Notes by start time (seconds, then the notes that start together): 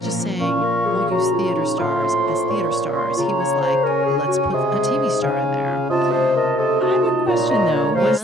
Already playing: A#2 F3 A#3 C#4 F4 A#4
0.17 A#3
0.39 A#2 C#4 F5 C#6
0.63 A#3 A#4
0.85 F4 G#4
1.10 C#3 F#4 A#4 C#5 A#5
1.33 C#4 F4
1.55 A#3 D#4
1.78 A2 F4 F5 C6
2.02 C4 C5
2.25 C4 F4 C#5
2.49 A#2 C#6
2.72 A#3 C#6
2.94 C#4 F4 C6
3.17 C#3 F4 A#5
3.39 C#4 C#5
3.61 G#4 C5
3.84 C#4 A#4 C#5 G#5
4.06 F4 G#4
4.28 C#4 F#4
4.51 C3 G#4 D#5
4.77 G#3
5.00 D#4
5.22 C#3 F5 G#5
5.44 C#4
5.66 C#4 F4
5.89 C3 F4 D#5 A5
6.12 A3 C5 D#5 A5
6.35 F4 A#4 D#5 A5
6.58 C3 A4 D#5 A5
6.81 D#4 F#4 D#5 A5
7.03 A3 F4 D#5 A5
7.26 A#2 F4 C#5 A#5
7.49 A#3 C#5 D#5 A#5
7.72 C#4 F4 C#5 A#5
7.95 C#3 C5 F5 A#5